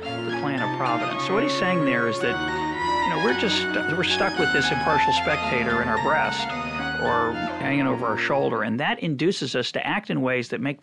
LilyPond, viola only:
\new Staff \with { instrumentName = "Viola" } { \time 2/4 \key bes \minor \tempo 4 = 111 des'16 f'16 des'16 f'16 ees'16 f'16 ees'16 f'16 | des'16 f'16 des'16 f'16 des'16 f'16 des'16 f'16 | ges'16 ees'16 ges'16 ees'16 f'16 d'16 f'16 d'16 | ges'16 ees'16 ges'16 ees'16 ges'16 ees'16 ges'16 ees'16 |
c'4 c'4 | a4 bes4 | b8 des'8 ees'4 | des'4.~ des'16 r16 | }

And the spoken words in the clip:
the plan of providence. So what he's saying there is that you know we're just we're stuck with this impartial spectator in our breast or hanging over our shoulder and that induces us to act in ways that make